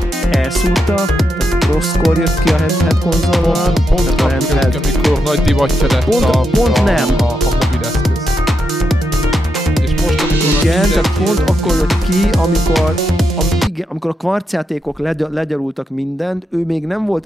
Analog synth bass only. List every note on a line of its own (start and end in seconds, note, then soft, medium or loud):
0.01 0.09 F1 medium
0.23 0.31 F1 medium
0.55 0.63 F1 medium
0.66 0.73 F1 medium
0.87 0.95 F2 medium
1.09 1.16 C2 medium
1.41 1.48 F1 loud
1.51 1.59 F1 medium
1.73 1.81 F1 medium
1.94 2.02 F1 medium
2.27 2.34 F1 loud
2.37 2.45 F1 medium
2.59 2.66 F2 medium
2.80 2.88 F2 medium
3.12 3.20 F1 medium
3.23 3.31 F2 medium
3.44 3.52 F1 medium
3.66 3.73 F1 medium
3.98 4.06 D#1 medium
4.09 4.16 D#1 medium
4.30 4.38 D#2 medium
4.52 4.59 A#1 medium
4.84 4.91 D#1 medium
4.94 5.02 D#1 medium
5.16 5.23 D#1 medium
5.37 5.45 D#1 medium
5.69 5.77 D#1 medium
5.80 5.88 D#1 medium
6.02 6.09 D#2 medium
6.23 6.31 D#2 medium
6.55 6.63 D#1 loud
6.66 6.73 D#2 medium
6.87 6.95 D#1 medium
7.09 7.16 D#1 medium
7.41 7.48 D#1 loud
7.52 7.59 D#1 medium
7.73 7.81 D#2 medium
7.94 8.02 A#1 medium
8.27 8.34 D#1 loud
8.37 8.45 D#1 medium
8.59 8.66 D#1 medium
8.80 8.88 D#1 medium
9.12 9.20 D#1 medium
9.23 9.31 D#1 medium
9.44 9.52 D#2 medium
9.66 9.73 D#2 medium
9.98 10.06 D#1 medium
10.09 10.16 D#2 medium
10.30 10.38 D#1 medium
10.52 10.59 D#1 medium
10.84 10.91 F1 loud
10.94 11.02 F1 medium
11.16 11.23 F2 medium
11.37 11.45 C2 medium
11.69 11.77 F1 loud
11.80 11.88 F1 medium
12.01 12.09 F1 medium
12.23 12.31 F1 medium
12.55 12.63 F1 loud
12.66 12.73 F1 medium
12.87 12.95 F2 medium
13.09 13.16 F2 medium
13.41 13.48 F1 loud
13.51 13.59 F2 medium